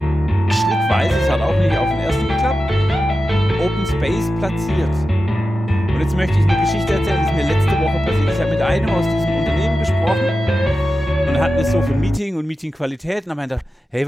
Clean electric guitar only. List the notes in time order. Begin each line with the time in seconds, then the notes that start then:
Already playing: A2 F#3
0.28 A2 F#3
0.48 A2 G3
0.89 A2 G3
1.08 A2 F#3
1.49 A2 F#3
1.68 A2 E3
2.09 A2 E3
2.29 A2 F#3
2.69 A2 F#3
2.89 A2 G3
3.29 A2 G3
3.49 A2 F#3
3.89 A2 F#3
4.08 A2 E3
4.48 A2 E3
4.68 A2 F#3
5.09 A2 F#3
5.28 A2 G3
5.68 A2 G3
5.88 A2 F#3
6.28 A2 F#3
6.48 A2 E3
6.88 A2 E3
7.07 A2 F#3
7.47 A2 F#3
7.66 A2 G3
8.07 A2 G3
8.26 A2 F#3
8.67 A2 F#3
8.87 A2 E3
9.27 A2 E3
9.46 A2 F#3
9.88 A2 F#3
10.07 A2 G3
10.47 A2 G3
10.66 A2 F#3
11.07 A2 F#3
11.27 E2 B2
11.67 E2 B2
11.87 E2 C#3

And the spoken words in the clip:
schrittweise, es hat auch nicht auf den ersten geklappt, Open Space platziert. Und jetzt möchte ich eine Geschichte erzählen, die ist mir letzte Woche passiert. Ich habe mit einem aus diesem Unternehmen gesprochen und dann hatten wir es so von Meeting und Meetingqualität und dann meinte er, hey,